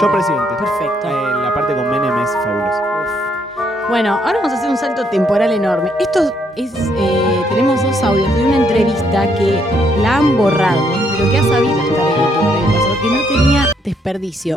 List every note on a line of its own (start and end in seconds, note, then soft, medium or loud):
0.00 0.59 G3 medium
0.00 0.59 A#4 soft
0.00 0.15 C6 medium
0.13 0.37 A#5 medium
0.37 0.43 D#6 medium
0.61 3.40 G#3 medium
0.61 1.32 G#4 soft
0.61 0.85 C6 medium
0.86 0.92 D6 medium
1.10 1.22 D#6 medium
1.24 1.37 F6 medium
1.35 2.10 G#4 soft
1.35 1.59 D#6 medium
1.60 1.66 D#6 medium
1.85 2.09 D6 medium
2.09 2.82 F4 soft
2.09 2.33 C6 medium
2.34 2.40 A#5 soft
2.59 2.85 G#5 soft
2.82 3.41 F4 soft
2.82 3.08 C6 soft
3.57 4.36 A3 soft
3.57 4.35 F#4 soft
3.57 3.63 D6 medium
3.83 3.89 C6 soft
4.08 4.21 A#5 soft
4.22 4.36 A5 soft
4.33 5.15 A#3 soft
4.33 5.12 G#4 soft
4.33 4.59 G5 soft
4.60 4.66 F5 soft
4.85 4.91 D5 soft
5.13 6.50 D#3 soft
5.13 6.47 G4 soft
5.13 6.47 D#5 soft
6.74 6.99 D#2 soft
6.74 7.47 A#4 soft
6.74 8.21 C5 medium
6.74 8.21 C5 soft
6.74 6.82 D#5 soft
6.99 7.24 G2 soft
6.99 7.24 G5 soft
7.25 7.49 G#2 soft
7.25 7.50 G#5 soft
7.50 7.74 A#2 soft
7.50 8.25 G4 soft
7.50 7.58 A#5 soft
7.75 7.99 G2 soft
7.75 8.00 G5 soft
8.00 8.24 D#2 soft
8.00 8.25 C6 soft
8.24 8.48 D2 soft
8.24 8.98 A#4 soft
8.24 8.97 D5 soft
8.24 8.50 A#5 soft
8.49 8.72 F2 soft
8.49 8.74 G#5 soft
8.73 8.97 D#2 soft
8.73 8.86 F5 soft
8.88 8.99 G5 soft
8.98 9.21 F2 soft
8.98 9.07 G#4 soft
8.98 9.71 G#4 soft
8.98 10.45 A#4 soft
8.98 9.70 F5 medium
9.22 9.46 G2 soft
9.22 9.47 A#4 soft
9.47 9.70 F2 soft
9.47 9.72 D5 soft
9.71 9.95 D#2 soft
9.71 10.44 G4 soft
9.71 10.45 C5 soft
9.71 9.97 G5 medium
9.96 10.19 G#2 soft
9.96 10.21 A#5 soft
10.20 10.43 C3 soft
10.20 10.28 C6 medium
10.44 10.68 D#3 soft
10.44 11.17 G4 soft
10.44 11.19 A#4 soft
10.44 11.17 A#4 soft
10.44 10.69 D6 medium
10.69 10.92 C3 soft
10.69 10.93 C6 medium
10.94 11.17 G#2 soft
10.94 11.19 F6 medium
11.18 11.41 G1 medium
11.18 11.41 G2 soft
11.18 11.89 G4 soft
11.18 11.90 A#4 soft
11.18 11.42 D#6 medium
11.42 11.65 A#2 medium
11.42 11.67 D6 medium
11.66 11.89 D3 soft
11.66 11.78 A#5 medium
11.79 11.91 C6 medium
11.90 12.13 D#3 medium
11.90 12.63 G4 soft
11.90 12.63 A#4 soft
11.90 12.63 D#5 medium
11.90 12.14 A#5 medium
12.14 12.38 C3 medium
12.14 12.39 G#5 medium
12.38 12.62 G#2 medium
12.38 12.64 A#5 medium
12.63 13.10 G#1 medium
12.63 13.22 G#2 medium
12.63 13.36 C5 medium
12.63 13.01 C6 medium
13.03 13.14 D6 medium
13.12 13.31 G#4 soft
13.12 13.31 D#5 medium
13.12 13.38 D#6 medium
13.37 13.72 D2 medium
13.37 13.72 D5 medium
13.37 13.62 F6 medium
13.62 13.70 G6 medium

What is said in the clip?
Yo Presidente. Perfecto. Eh, la parte con Menem es fabulosa. Uf. Bueno, ahora vamos a hacer un salto temporal enorme. Esto es, eh, tenemos dos audios de una entrevista que la han borrado, pero que ha sabido estar en YouTube el año pasado, que no tenía desperdicio.